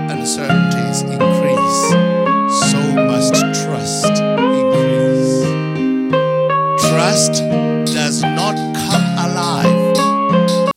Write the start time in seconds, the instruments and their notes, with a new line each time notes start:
Already playing: steel-string acoustic guitar D#3 A#3 D#4 G4, clean electric guitar G5
0.14 steel-string acoustic guitar A#3 D#4 G4
0.49 steel-string acoustic guitar C#3 F3 G#3 C#4 G#4, clean electric guitar F5
1.19 steel-string acoustic guitar F3 G#3 C#4 G#4, clean electric guitar C5
1.57 clean electric guitar C#5
1.83 clean electric guitar A#4
1.89 steel-string acoustic guitar F3 G#3 C#4 G#4, clean electric guitar C5
2.25 steel-string acoustic guitar G#3 C#4 G#4, clean electric guitar C#5
2.61 steel-string acoustic guitar C3 D#3 G#3 C4 G#4, clean electric guitar F5
2.97 clean electric guitar D#5
3.31 steel-string acoustic guitar D#3 G#3 C4 G#4, clean electric guitar F5
4.01 steel-string acoustic guitar D#3 G#3 C4 G#4, clean electric guitar D#5
4.37 steel-string acoustic guitar G#3 C4 G#4, clean electric guitar C5
4.72 steel-string acoustic guitar C3 D#3 C4 D#4 G4
5.41 steel-string acoustic guitar D#3 C4 D#4 G4
5.75 steel-string acoustic guitar C4 D#4 G4
6.10 steel-string acoustic guitar D#3 D#4 G4, clean electric guitar C5
6.50 clean electric guitar C#5
6.81 steel-string acoustic guitar D#3 A#3 D#4 G4, clean electric guitar D#5, tambourine
6.99 tambourine
7.33 tambourine
7.50 steel-string acoustic guitar D#3 A#3 D#4 G4
7.87 tambourine
8.20 steel-string acoustic guitar D#3 A#3 D#4 G4, clean electric guitar G5
8.39 tambourine
8.56 tambourine
8.90 steel-string acoustic guitar C#3 F3 G#3 C#4 G#4, clean electric guitar F5, tambourine
9.08 tambourine
9.42 tambourine
9.60 steel-string acoustic guitar F3 G#3 C#4 G#4
9.65 clean electric guitar C5
9.95 steel-string acoustic guitar G#3 C#4 G#4, clean electric guitar C#5, tambourine
10.29 steel-string acoustic guitar F3 G#3 C#4 G#4
10.33 clean electric guitar C5
10.48 tambourine
10.66 clean electric guitar C#5, tambourine